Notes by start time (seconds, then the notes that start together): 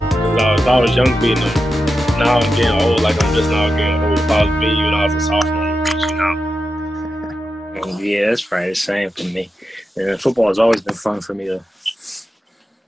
Already playing: A3 C4 D#4
0.11 A1 A3 C4 F4 A4, kick, closed hi-hat
0.39 G1, closed hi-hat
0.57 C2 C4 F4 G4, kick, snare, closed hi-hat
0.86 B1 G4, closed hi-hat
1.05 A#1 A#2 A#3 D#4 G4 A#4, kick, snare, closed hi-hat
1.21 snare
1.34 F4, snare, closed hi-hat
1.46 snare
1.54 D2 D#4 G4 A#4, kick, snare, closed hi-hat
1.72 snare
1.86 F3 A#3 D4, snare, closed hi-hat
1.98 snare
2.07 A#1 A#2 D4 F4 A#4, kick, snare, closed hi-hat
2.25 snare
2.40 G1, snare, closed hi-hat
2.52 snare
2.62 F2 D4 F4 G#4, kick, snare, closed hi-hat
2.80 snare
2.97 E2, snare, closed hi-hat
3.09 snare
3.19 D#2 G3 A#3 D#4, kick, crash
3.24 A#4
4.17 snare
4.29 snare
4.40 kick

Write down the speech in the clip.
because I, if I was young beating them, now I'm getting old. Like I'm just now getting old. If I was beating you when I was a sophomore, I'm gonna beat you now. Yeah, that's probably the same for me. And football has always been fun for me though.